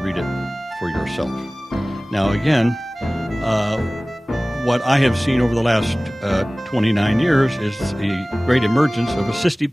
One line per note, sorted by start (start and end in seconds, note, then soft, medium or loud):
0.00 0.07 A1 soft
0.00 0.16 A#1 medium
0.00 0.17 D5 medium
0.06 0.13 A#1 medium
0.12 0.19 B1 medium
0.17 0.40 C2 medium
0.17 0.40 C3 medium
0.17 0.40 F3 medium
0.17 0.39 A3 medium
0.17 0.40 A3 medium
0.17 0.40 C4 medium
0.17 0.40 F4 medium
0.17 0.72 F5 medium
0.71 1.18 A5 medium
0.94 1.17 C2 medium
0.94 1.17 C3 medium
0.94 1.17 F3 medium
0.94 1.16 A3 medium
0.94 1.17 A3 medium
0.94 1.16 C4 medium
0.94 1.16 F4 medium
0.94 1.17 F4 medium
1.19 1.42 C2 medium
1.19 1.43 C2 soft
1.19 1.43 C3 soft
1.19 1.43 E3 soft
1.19 1.42 G3 soft
1.19 1.43 G3 soft
1.19 1.42 C4 soft
1.19 1.42 E4 soft
1.19 1.43 E4 soft
1.19 1.69 D6 medium
1.72 1.95 G1 medium
1.72 1.95 G2 medium
1.72 1.94 C3 medium
1.72 1.95 E3 medium
1.72 1.95 G3 medium
1.72 1.95 C4 medium
1.72 1.95 E4 medium
1.72 2.12 C6 medium
2.23 2.46 A1 medium
2.23 2.46 A2 medium
2.23 2.46 C3 medium
2.23 2.46 E3 medium
2.23 2.46 A3 medium
2.23 2.46 C4 medium
2.23 2.46 E4 medium
2.23 2.61 E5 medium
2.61 2.93 G5 medium
2.95 3.26 F5 medium
3.01 3.23 E1 medium
3.01 3.24 E1 medium
3.01 3.24 E2 medium
3.01 3.24 C3 medium
3.01 3.24 E3 medium
3.01 3.23 A3 medium
3.01 3.24 A3 medium
3.01 3.23 C4 medium
3.01 3.24 E4 medium
3.27 3.49 A1 soft
3.27 3.49 A2 soft
3.27 3.49 C3 soft
3.27 3.49 E3 soft
3.27 3.49 A3 soft
3.27 3.49 C4 soft
3.27 3.49 E4 soft
3.27 4.01 E5 medium
3.77 3.99 E1 medium
3.77 4.00 E1 medium
3.77 4.00 E2 medium
3.77 3.99 C3 medium
3.77 3.99 E3 medium
3.77 4.00 A3 medium
3.77 4.00 C4 medium
3.77 4.00 E4 medium
4.07 4.17 E5 medium
4.28 4.50 A#1 medium
4.28 4.51 A#1 medium
4.28 4.50 A#2 medium
4.28 4.50 D3 medium
4.28 4.50 F3 medium
4.28 4.50 A#3 medium
4.28 4.51 A#3 medium
4.28 4.51 D4 medium
4.28 4.50 F4 medium
4.28 4.51 F4 medium
4.28 5.52 D5 medium
5.04 5.26 F1 medium
5.04 5.26 F2 medium
5.04 5.25 D3 medium
5.04 5.26 F3 medium
5.04 5.26 A#3 medium
5.04 5.26 D4 medium
5.04 5.26 F4 medium
5.29 5.51 A#1 medium
5.29 5.51 A#2 soft
5.29 5.51 D3 soft
5.29 5.51 F3 soft
5.29 5.51 A#3 soft
5.29 5.51 D4 soft
5.29 5.51 F4 soft
5.55 5.61 D5 medium
5.68 6.32 C5 medium
5.79 6.01 F1 medium
5.79 6.01 F2 medium
5.79 6.01 D3 medium
5.79 6.01 F3 medium
5.79 6.01 A#3 medium
5.79 6.01 D4 medium
5.79 6.01 F4 medium
6.29 6.51 C2 medium
6.29 6.51 C3 medium
6.29 6.51 F3 medium
6.29 6.50 A3 medium
6.29 6.51 A3 medium
6.29 6.51 C4 medium
6.29 6.51 F4 medium
6.29 6.42 D5 medium
6.57 7.08 C5 medium
7.04 7.27 C2 medium
7.04 7.27 C3 medium
7.04 7.27 F3 medium
7.04 7.26 A3 medium
7.04 7.27 A3 medium
7.04 7.26 C4 medium
7.04 7.26 F4 medium
7.04 7.27 F4 medium
7.08 7.59 D5 medium
7.29 7.51 C2 medium
7.29 7.52 C2 medium
7.29 7.52 C3 medium
7.29 7.52 E3 soft
7.29 7.51 G3 soft
7.29 7.52 G3 soft
7.29 7.51 C4 soft
7.29 7.51 E4 soft
7.29 7.52 E4 soft
7.58 8.04 C5 medium
7.79 8.02 G1 medium
7.79 8.02 G2 medium
7.79 8.02 C3 medium
7.79 8.02 E3 medium
7.79 8.01 G3 medium
7.79 8.02 G3 medium
7.79 8.02 C4 medium
7.79 8.02 E4 medium
8.09 9.46 F5 medium
8.30 8.53 F2 medium
8.30 8.54 F2 medium
8.30 8.53 C3 medium
8.30 8.54 F3 medium
8.30 8.52 A3 medium
8.30 8.54 A3 medium
8.30 8.53 C4 medium
8.30 8.53 F4 medium
8.30 8.54 F4 medium
8.50 8.57 D6 medium
8.57 8.73 A4 medium
8.57 8.82 C6 medium
8.71 9.07 F4 medium
8.83 9.31 D6 medium
9.06 9.29 C2 medium
9.06 9.29 C3 medium
9.06 9.30 F3 medium
9.06 9.29 A3 medium
9.06 9.30 A3 medium
9.06 9.29 C4 medium
9.06 9.29 F4 medium
9.06 9.36 G4 medium
9.33 9.46 F2 soft
9.33 9.46 C3 soft
9.33 9.46 F3 soft
9.33 9.46 A3 soft
9.33 9.46 C4 soft
9.33 9.46 F4 soft
9.33 9.46 A4 medium
9.33 9.46 C6 medium